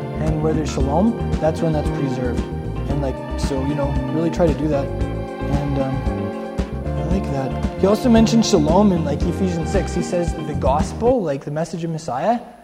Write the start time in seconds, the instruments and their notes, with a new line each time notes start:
Already playing: tonewheel organ A#2 F3 A3 D4 F4, tine electric piano D3 A3 F4 G4 C5, violin section D4 C5 F5
0.02 high tom
0.14 fingered electric bass D2, muted clean electric guitar stroke, high tom
0.27 kick, clap, mid tom
0.40 fingered electric bass D2, muted clean electric guitar stroke
0.53 fingered electric bass C2, clean electric guitar C4 F4 A4 C5, floor tom
0.67 fingered electric bass D2, muted clean electric guitar stroke, floor tom
0.79 fingered electric bass D#2, tine electric piano D#3 C4 F4 G4, clean electric guitar A#3 F4 G4 C5, tonewheel organ A#3 D#4 G4, violin section C4 A#4 G5, kick, closed hi-hat
0.93 muted clean electric guitar stroke, closed hi-hat
1.07 muted clean electric guitar stroke, closed hi-hat
1.19 fingered electric bass D#2, clean electric guitar A#3 F4 G4 C5, closed hi-hat
1.33 kick, snare, clap
1.35 clap
1.46 fingered electric bass F2, muted clean electric guitar stroke, closed hi-hat
1.59 clean electric guitar A#3 F4 G4 C5, closed hi-hat
1.72 fingered electric bass D#2, muted clean electric guitar stroke, closed hi-hat
1.84 tine electric piano D#3 C4 F4 G4, fingered electric bass D#3, muted clean electric guitar stroke, kick, closed hi-hat
1.98 clean electric guitar A#3 F4 G4 C5, closed hi-hat
2.11 clean electric guitar A#3 F4 G4 C5, closed hi-hat
2.24 fingered electric bass D#2, closed hi-hat
2.37 clean electric guitar A#3 F4 G4, kick, snare, clap
2.39 clean electric guitar C5, clap
2.51 fingered electric bass D#2, muted clean electric guitar stroke, closed hi-hat
2.64 fingered electric bass A1, muted clean electric guitar stroke, open hi-hat
2.76 fingered electric bass A#1, clean electric guitar A#3 F4 G4 C5, closed hi-hat
2.89 fingered electric bass C2, tine electric piano C3 A#3 D#4 D5, tonewheel organ C3 D#3 A#3 D5, clean electric guitar A#3 D#4 G4 D5, violin section D#4 D5 A5, kick, closed hi-hat
3.03 muted clean electric guitar stroke, closed hi-hat
3.15 muted clean electric guitar stroke, closed hi-hat
3.29 fingered electric bass C2, clean electric guitar A#3 D#4 G4 D5, closed hi-hat
3.43 kick, snare, clap
3.45 clap
3.56 fingered electric bass D#2, muted clean electric guitar stroke, closed hi-hat
3.69 clean electric guitar A#3 D#4 G4 D5, closed hi-hat
3.82 fingered electric bass C2, muted clean electric guitar stroke, closed hi-hat
3.95 tine electric piano C3 A#3 D#4 D5, fingered electric bass C3, muted clean electric guitar stroke, kick, closed hi-hat
4.08 clean electric guitar A#3 D#4 G4 D5, closed hi-hat
4.21 clean electric guitar A#3 D#4 G4 D5, closed hi-hat
4.34 fingered electric bass C2, muted clean electric guitar stroke, closed hi-hat
4.47 muted clean electric guitar stroke, kick, snare, clap
4.50 clap
4.60 fingered electric bass C2, muted clean electric guitar stroke
4.72 fingered electric bass A1, tonewheel organ F3 A3 C#4, clean electric guitar A3 C#4 G4 C5, tine electric piano A3 F4 G4 C5 C#5, violin section C#4 C5 G5, snare, open hi-hat
4.87 fingered electric bass G1, muted clean electric guitar stroke, closed hi-hat
4.99 fingered electric bass A1, clean electric guitar A3 C#4 G4 C5, kick, closed hi-hat
5.13 muted clean electric guitar stroke, closed hi-hat
5.27 muted clean electric guitar stroke, closed hi-hat
5.40 fingered electric bass A1, clean electric guitar A3 C#4 G4 C5, closed hi-hat
5.53 kick, snare, clap
5.55 clap
5.66 fingered electric bass C2, muted clean electric guitar stroke
5.79 clean electric guitar A3 C#4 G4 C5, closed hi-hat
5.92 fingered electric bass A1, muted clean electric guitar stroke, closed hi-hat
6.05 fingered electric bass G2, tine electric piano A3 F4 G4 C5 C#5, muted clean electric guitar stroke, kick, closed hi-hat
6.18 clean electric guitar A3 C#4 G4 C5
6.32 clean electric guitar A3 C#4 G4 C5, closed hi-hat
6.45 muted clean electric guitar stroke, closed hi-hat
6.58 clean electric guitar A3 C#4 G4, kick, snare, clap
6.60 clean electric guitar C5, clap
6.71 fingered electric bass C2, muted clean electric guitar stroke
6.84 fingered electric bass D2, tine electric piano D3 A3 F4 C5, tonewheel organ F3 D4 F4, violin section D4 C5 F5, muted clean electric guitar stroke, snare, open hi-hat
6.97 fingered electric bass C2, clean electric guitar A3 D4 F4 C5, closed hi-hat
7.10 fingered electric bass D2, clean electric guitar A3 D4 F4 C5, kick, closed hi-hat
7.23 muted clean electric guitar stroke
7.37 muted clean electric guitar stroke, closed hi-hat
7.50 fingered electric bass D2, clean electric guitar A3 D4 F4 C5, closed hi-hat
7.63 kick, snare, clap
7.65 clap
7.77 fingered electric bass F2, muted clean electric guitar stroke, closed hi-hat
7.89 clean electric guitar A3 D4 F4 C5, closed hi-hat
8.02 fingered electric bass D2, muted clean electric guitar stroke, closed hi-hat
8.16 tine electric piano D3 A3 F4 B4, fingered electric bass D3, muted clean electric guitar stroke, kick, closed hi-hat
8.23 tine electric piano C5
8.29 clean electric guitar A3 D4 F4 C5
8.42 clean electric guitar A3 D4 F4 C5, tine electric piano C5, closed hi-hat
8.55 fingered electric bass D2, muted clean electric guitar stroke, closed hi-hat
8.68 fingered electric bass D2, tine electric piano F5, kick, snare, clap
8.71 clap
8.82 muted clean electric guitar stroke, closed hi-hat
8.95 fingered electric bass F2, clean electric guitar A3 D4 F4 C5, open hi-hat
9.08 muted clean electric guitar stroke, closed hi-hat
9.20 fingered electric bass F2, tonewheel organ C3 G3 A#3 D#4 F4, tine electric piano F3 D#4 G4 A4, clean electric guitar A#3 D#4 G4 C5, violin section G4 G5, kick, crash
9.28 tine electric piano A#4
9.35 closed hi-hat
9.48 muted clean electric guitar stroke, closed hi-hat
9.60 fingered electric bass D#2, clean electric guitar A#3 D#4 G4 C5, closed hi-hat
9.74 fingered electric bass C2, kick, snare, clap
9.76 clap
9.87 muted clean electric guitar stroke
9.99 clean electric guitar A#3 D#4 G4 C5, closed hi-hat
10.13 muted clean electric guitar stroke, closed hi-hat
10.26 muted clean electric guitar stroke, kick, closed hi-hat
10.38 clean electric guitar A#3 D#4 G4 C5, closed hi-hat
10.53 fingered electric bass F2, muted clean electric guitar stroke, closed hi-hat
10.66 muted clean electric guitar stroke, kick, closed hi-hat
10.80 fingered electric bass D#2, kick, snare, clap
10.81 clap
10.92 muted clean electric guitar stroke, closed hi-hat
11.05 fingered electric bass A1, tine electric piano F3 D#4 G4 A#4, clean electric guitar A#3 D#4 G4 C5, open hi-hat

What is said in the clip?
And where there's shalom, that's when that's preserved. And like so, you know, really try to do that. And um, I like that. He also mentioned shalom in like Ephesians 6. He says the gospel, like the message of Messiah,